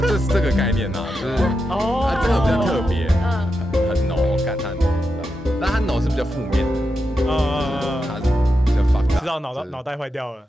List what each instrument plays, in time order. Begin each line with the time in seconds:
Already playing: upright bass C2, nylon-string guitar C4 E4 B4 D5, grand piano E4 D5 B5
0.08 closed hi-hat
0.29 nylon-string guitar E4 B4 D5, kick, cross-stick, closed hi-hat
0.50 upright bass G2, nylon-string guitar G3, kick, closed hi-hat
0.72 upright bass G2, closed hi-hat
0.94 nylon-string guitar E4 B4 D5, closed hi-hat
1.15 cross-stick, closed hi-hat
1.33 upright bass G1, nylon-string guitar G3 A#3, grand piano G4, kick, closed hi-hat
1.37 nylon-string guitar F4 A4, grand piano F5 A5
1.59 closed hi-hat
1.80 nylon-string guitar A#3 F4 A4, cross-stick, closed hi-hat
2.01 kick, closed hi-hat
2.20 upright bass C2, nylon-string guitar C3, grand piano E4, kick, cross-stick, closed hi-hat
2.24 nylon-string guitar A#3 E4 A4, grand piano D5 A5
2.43 upright bass G2, nylon-string guitar A#3 E4 A4, grand piano E5, closed hi-hat
2.65 upright bass D2, grand piano G5, closed hi-hat
2.87 upright bass E2, closed hi-hat
3.08 upright bass F2, nylon-string guitar F3 E4 A4 C5, grand piano C5 E5, kick, cross-stick, closed hi-hat
3.12 grand piano A5
3.31 closed hi-hat
3.52 closed hi-hat
3.73 nylon-string guitar E4 A4 C5, kick, cross-stick, closed hi-hat
3.95 upright bass C2, nylon-string guitar C3, kick, closed hi-hat
4.16 upright bass C2, nylon-string guitar E4 A4 C5, closed hi-hat
4.38 closed hi-hat
4.59 cross-stick, closed hi-hat
4.78 upright bass E2, nylon-string guitar E3 D4 G#4 B4, grand piano E4 B4, kick, closed hi-hat
4.82 grand piano D5 G#5
5.02 closed hi-hat
5.24 cross-stick, closed hi-hat
5.45 nylon-string guitar D4 G#4 B4, kick, closed hi-hat
5.66 upright bass B1, nylon-string guitar B2, kick, cross-stick, closed hi-hat
5.88 upright bass B1, nylon-string guitar D4 G#4 B4, grand piano G#5, closed hi-hat
6.09 grand piano E5, closed hi-hat
6.31 grand piano D5, closed hi-hat
6.49 upright bass A1, nylon-string guitar A3, grand piano G4 B4, kick
6.53 nylon-string guitar C4 G4 B4, grand piano A5, cross-stick, closed hi-hat
6.74 closed hi-hat
6.96 closed hi-hat
7.17 nylon-string guitar C4 G4 B4, kick, cross-stick, closed hi-hat
7.38 upright bass E2, nylon-string guitar E3, kick, closed hi-hat
7.60 upright bass E2, closed hi-hat
7.81 nylon-string guitar C4 G4 B4, closed hi-hat
8.02 cross-stick, closed hi-hat
8.21 upright bass B1, nylon-string guitar B2, grand piano F4 B4 D5, kick, closed hi-hat
8.25 nylon-string guitar A3 D4 F4, grand piano A5
8.45 closed hi-hat
8.67 nylon-string guitar A3 D4 F4, cross-stick, closed hi-hat
8.88 kick, closed hi-hat
9.07 upright bass E2, nylon-string guitar E3 D4 G#4 B4, grand piano E4 B4 D5, kick, cross-stick, closed hi-hat
9.13 grand piano G#5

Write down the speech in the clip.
这这是这个概念啊， 就是哦。啊这个比较特别，嗯，很很我干他很 no 这样，但他 no 是比较负面的，就 是啊，他是 叫 fuck up，知道脑袋就是脑袋坏掉了。